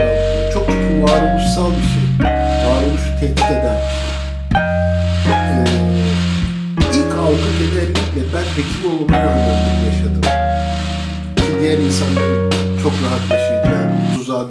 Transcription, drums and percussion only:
1.07 brush sweep soft
1.07 snare soft
1.07 hi-hat pedal soft
2.22 brush sweep soft
3.37 brush sweep soft
3.37 snare soft
3.37 hi-hat pedal medium
4.51 brush sweep soft
5.66 brush sweep soft
5.66 snare soft
5.66 hi-hat pedal soft
6.81 brush sweep soft
6.81 snare soft
7.95 brush sweep soft
7.95 snare soft
7.95 hi-hat pedal soft
9.10 brush sweep soft
10.23 brush sweep soft
10.23 snare soft
10.23 hi-hat pedal soft
11.37 brush sweep soft
11.37 snare soft
12.51 brush sweep soft
12.51 snare soft
12.51 hi-hat pedal medium
13.66 brush sweep soft

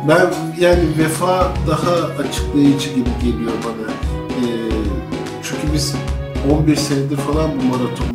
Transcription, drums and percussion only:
0.72 kick loud
0.72 crash medium
0.72 tambourine medium
0.99 snare loud
0.99 closed hi-hat medium
0.99 tambourine medium
1.14 clap medium
1.14 closed hi-hat medium
1.14 tambourine medium
1.41 kick medium
1.41 snare loud
1.41 closed hi-hat medium
1.41 tambourine medium
1.55 kick loud
1.55 closed hi-hat medium
1.55 tambourine medium
1.83 snare loud
1.83 closed hi-hat medium
1.83 tambourine medium
1.97 clap loud
1.97 closed hi-hat loud
1.97 tambourine loud
2.24 snare loud
2.24 closed hi-hat medium
2.24 tambourine medium
2.38 kick loud
2.38 closed hi-hat medium
2.38 tambourine medium
2.65 snare loud
2.65 closed hi-hat medium
2.65 tambourine medium
2.79 clap medium
2.79 closed hi-hat medium
2.79 tambourine loud
3.06 kick loud
3.06 snare loud
3.06 closed hi-hat medium
3.06 tambourine medium
3.20 kick loud
3.20 closed hi-hat medium
3.20 tambourine medium
3.48 snare loud
3.48 closed hi-hat medium
3.48 tambourine medium
3.62 clap loud
3.62 closed hi-hat loud
3.62 tambourine loud
3.88 snare loud
3.88 closed hi-hat medium
3.88 tambourine medium
4.03 kick loud
4.03 closed hi-hat medium
4.03 tambourine medium
4.29 snare loud
4.29 closed hi-hat medium
4.29 tambourine medium
4.44 clap loud
4.44 closed hi-hat medium
4.44 tambourine loud
4.71 kick medium
4.71 snare loud
4.71 closed hi-hat medium
4.71 tambourine medium
4.85 kick loud
4.85 closed hi-hat medium
4.85 tambourine medium
5.12 snare loud
5.12 closed hi-hat medium
5.12 tambourine medium
5.26 clap loud
5.26 closed hi-hat loud
5.26 tambourine loud
5.53 snare loud
5.53 closed hi-hat medium
5.53 tambourine medium
5.67 kick loud
5.67 closed hi-hat medium
5.67 tambourine medium
5.93 snare loud
5.93 closed hi-hat medium
5.93 tambourine medium
6.07 kick medium
6.07 clap loud
6.07 closed hi-hat medium
6.07 tambourine medium
6.35 kick medium
6.35 snare loud
6.35 closed hi-hat medium
6.35 tambourine medium
6.50 kick loud
6.50 closed hi-hat medium
6.50 tambourine medium
6.77 snare loud
6.77 closed hi-hat medium
6.77 tambourine medium
6.92 clap loud
6.92 closed hi-hat loud
6.92 tambourine loud
7.18 snare loud
7.18 closed hi-hat medium
7.18 tambourine medium
7.33 kick medium
7.33 closed hi-hat medium
7.33 tambourine medium
7.60 snare loud
7.60 closed hi-hat medium
7.60 tambourine medium
7.74 clap loud
7.74 closed hi-hat medium
7.74 tambourine medium
8.01 kick loud
8.01 snare loud
8.01 closed hi-hat medium
8.01 tambourine medium

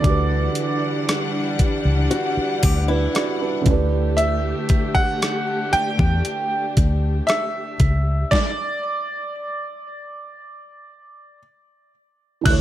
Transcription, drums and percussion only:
0.04 kick loud
0.04 closed hi-hat medium
0.55 closed hi-hat medium
1.09 cross-stick loud
1.09 closed hi-hat medium
1.59 kick medium
1.59 closed hi-hat medium
2.11 closed hi-hat medium
2.63 kick medium
2.63 closed hi-hat medium
3.15 cross-stick loud
3.15 closed hi-hat medium
3.66 kick loud
3.66 closed hi-hat medium
4.18 closed hi-hat medium
4.69 kick medium
4.69 closed hi-hat medium
4.95 kick medium
5.22 cross-stick loud
5.22 closed hi-hat medium
5.73 closed hi-hat medium
5.99 kick medium
6.25 closed hi-hat medium
6.77 kick medium
6.77 closed hi-hat medium
7.29 cross-stick loud
7.29 closed hi-hat medium
7.80 kick medium
7.80 closed hi-hat medium
8.32 kick loud
8.32 snare medium
12.46 kick loud
12.46 closed hi-hat medium
12.46 crash loud

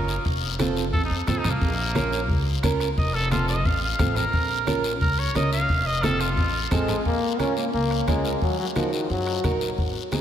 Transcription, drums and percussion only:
0.08 short guiro medium
0.25 bombo low medium
0.25 high conga soft
0.25 long guiro medium
0.59 bombo rim medium
0.59 high conga medium
0.59 short guiro medium
0.77 short guiro medium
0.93 bombo low medium
0.93 high conga soft
0.93 long guiro medium
1.27 bombo rim medium
1.27 high conga medium
1.27 low conga medium
1.27 short guiro medium
1.44 bombo rim medium
1.44 low conga medium
1.44 short guiro medium
1.61 bombo low medium
1.61 high conga soft
1.61 long guiro medium
1.95 bombo rim medium
1.95 high conga medium
1.95 short guiro medium
2.13 short guiro medium
2.29 bombo low medium
2.29 high conga soft
2.29 long guiro medium
2.63 bombo low medium
2.63 bombo rim medium
2.63 high conga medium
2.63 short guiro medium
2.80 bombo rim medium
2.80 short guiro medium
2.98 bombo low medium
2.98 high conga soft
2.98 long guiro medium
3.31 bombo rim medium
3.31 high conga medium
3.31 short guiro medium
3.48 short guiro medium
3.65 bombo low medium
3.65 high conga soft
3.65 long guiro medium
3.99 bombo low medium
3.99 bombo rim medium
3.99 high conga medium
3.99 low conga medium
3.99 short guiro medium
4.16 low conga medium
4.16 short guiro medium
4.33 bombo low medium
4.33 high conga soft
4.33 long guiro medium
4.67 bombo rim medium
4.67 high conga medium
4.67 short guiro medium
4.84 short guiro medium
5.01 bombo low medium
5.01 high conga soft
5.01 long guiro medium
5.35 bombo rim medium
5.35 high conga medium
5.35 short guiro medium
5.53 short guiro medium
5.69 bombo low medium
5.69 high conga soft
5.69 long guiro medium
6.03 bombo rim medium
6.03 high conga medium
6.03 short guiro medium
6.21 short guiro medium
6.37 bombo low medium
6.37 high conga soft
6.37 long guiro medium
6.71 bombo low medium
6.71 bombo rim medium
6.71 high conga medium
6.71 low conga medium
6.71 short guiro medium
6.88 bombo rim medium
6.88 low conga medium
6.88 short guiro medium
7.05 bombo low medium
7.05 high conga soft
7.05 long guiro medium
7.40 bombo rim medium
7.40 high conga medium
7.40 short guiro medium
7.57 short guiro medium
7.73 high conga soft
7.73 long guiro medium
7.91 bombo rim medium
8.08 bombo low medium
8.08 bombo rim medium
8.08 high conga medium
8.08 short guiro medium
8.25 short guiro medium
8.42 bombo low medium
8.42 high conga soft
8.42 long guiro medium
8.76 bombo rim medium
8.76 high conga medium
8.76 short guiro medium
8.93 short guiro medium
9.10 high conga soft
9.10 long guiro medium
9.27 bombo rim medium
9.44 bombo low medium
9.44 bombo rim medium
9.44 high conga medium
9.44 short guiro medium
9.61 short guiro medium
9.78 bombo low medium
9.78 high conga soft
9.78 long guiro medium
10.12 bombo rim medium
10.12 high conga medium
10.12 short guiro medium

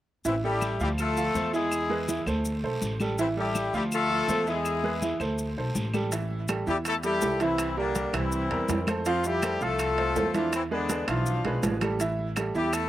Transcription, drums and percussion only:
0.25 high conga soft
0.25 long guiro medium
0.25 maracas medium
0.44 high conga soft
0.61 high conga medium
0.61 short guiro medium
0.61 claves medium
0.61 maracas medium
0.80 high conga soft
0.80 short guiro medium
0.80 maracas soft
0.98 high conga soft
0.98 long guiro medium
0.98 claves medium
0.98 maracas medium
1.17 high conga soft
1.17 maracas medium
1.35 high conga medium
1.35 short guiro medium
1.35 maracas medium
1.53 short guiro medium
1.53 maracas soft
1.71 high conga soft
1.71 long guiro medium
1.71 claves medium
1.71 maracas medium
1.90 high conga soft
2.08 high conga medium
2.08 short guiro medium
2.08 maracas medium
2.27 short guiro medium
2.27 claves medium
2.27 maracas soft
2.45 high conga soft
2.45 long guiro medium
2.45 maracas medium
2.64 high conga soft
2.82 high conga medium
2.82 short guiro medium
2.82 maracas medium
3.00 high conga medium
3.00 short guiro medium
3.00 claves medium
3.00 maracas soft
3.18 high conga soft
3.18 long guiro medium
3.18 maracas medium
3.37 high conga soft
3.55 high conga medium
3.55 short guiro medium
3.55 claves medium
3.55 maracas medium
3.73 high conga soft
3.73 short guiro medium
3.73 maracas soft
3.92 high conga soft
3.92 long guiro medium
3.92 claves medium
3.92 maracas medium
4.10 high conga soft
4.29 high conga medium
4.29 short guiro medium
4.29 maracas medium
4.47 short guiro medium
4.47 maracas soft
4.65 high conga soft
4.65 long guiro medium
4.65 claves medium
4.65 maracas medium
4.84 high conga soft
5.02 high conga medium
5.02 short guiro medium
5.02 maracas medium
5.20 short guiro medium
5.20 claves medium
5.20 maracas soft
5.38 high conga soft
5.38 long guiro medium
5.38 maracas medium
5.57 high conga soft
5.75 high conga medium
5.75 short guiro medium
5.75 maracas medium
5.94 high conga medium
5.94 short guiro medium
5.94 claves medium
5.94 maracas soft
6.12 high conga soft
6.12 high timbale medium
6.12 maracas medium
6.31 high conga soft
6.48 high conga medium
6.48 high timbale medium
6.48 low timbale medium
6.48 claves medium
6.48 maracas medium
6.67 high conga soft
6.67 maracas soft
6.85 high conga soft
6.85 high timbale medium
6.85 claves medium
6.85 maracas medium
7.03 high conga soft
7.03 high timbale medium
7.03 maracas medium
7.21 high conga medium
7.21 low timbale medium
7.21 maracas medium
7.40 high timbale medium
7.40 maracas soft
7.58 high conga soft
7.58 high timbale loud
7.58 claves medium
7.58 maracas medium
7.77 high conga soft
7.95 high conga medium
7.95 high timbale medium
7.95 low timbale medium
7.95 maracas medium
8.14 high timbale loud
8.14 claves medium
8.14 maracas soft
8.32 high conga soft
8.32 maracas medium
8.51 high conga soft
8.51 high timbale medium
8.69 high conga medium
8.69 high timbale medium
8.69 low timbale medium
8.69 maracas medium
8.87 high conga medium
8.87 high timbale medium
8.87 claves medium
8.87 maracas soft
9.05 high conga soft
9.05 high timbale medium
9.05 maracas medium
9.24 high conga soft
9.24 maracas medium
9.42 high conga medium
9.42 high timbale medium
9.42 low timbale medium
9.42 claves medium
9.42 maracas medium
9.61 high conga soft
9.61 maracas soft
9.79 high conga soft
9.79 high timbale medium
9.79 claves medium
9.79 maracas medium
9.98 high conga soft
9.98 high timbale medium
10.16 high conga medium
10.16 low timbale medium
10.16 maracas medium
10.34 high conga medium
10.34 high timbale medium
10.34 maracas soft
10.53 high conga soft
10.53 high timbale medium
10.53 claves medium
10.53 maracas medium
10.71 high conga soft
10.89 high conga medium
10.89 high timbale medium
10.89 low timbale medium
10.89 maracas medium
11.08 high timbale loud
11.08 claves medium
11.08 maracas soft
11.26 high conga soft
11.26 maracas medium
11.45 high conga soft
11.45 high timbale medium
11.63 high conga medium
11.63 high timbale medium
11.63 low timbale medium
11.63 maracas medium
11.81 high conga medium
11.81 high timbale medium
11.81 claves medium
11.81 maracas soft
12.00 high conga soft
12.00 high timbale medium
12.00 maracas medium
12.19 high conga soft
12.36 high conga medium
12.36 high timbale medium
12.36 low timbale medium
12.36 claves medium
12.36 maracas medium
12.55 high conga soft
12.55 maracas soft
12.73 high conga soft
12.73 high timbale medium
12.73 claves medium
12.73 maracas medium

